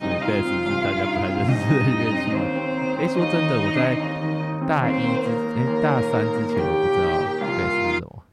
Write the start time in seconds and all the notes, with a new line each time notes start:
Already playing: C2 D#4 D#5
0.02 C4
0.21 D#4 F4 F5
0.45 C4
0.65 C2
0.85 G2
1.06 D#4
1.27 C4
1.47 C2 D#4 D#5
1.69 G2
1.91 D#4
2.12 C4
2.32 D#2 C4 C5
2.55 C4
2.77 D#4
2.96 C4
3.15 D#2 D#4 D#5
3.37 D#3
3.59 D#4
3.78 C4
3.99 D#2
4.21 D#3
4.40 D#4
4.61 C4
4.81 D#2 C4
4.86 C5
5.04 A#3
5.24 A#3 D#4 A#4
5.45 A#3
5.67 D#2
5.89 A#2
6.11 D#4
6.35 A#3
6.56 D#2 G4 G5
6.78 A#2
7.00 D#4
7.20 A#3
7.41 C2 F4 F5
7.64 A#3
7.84 D#4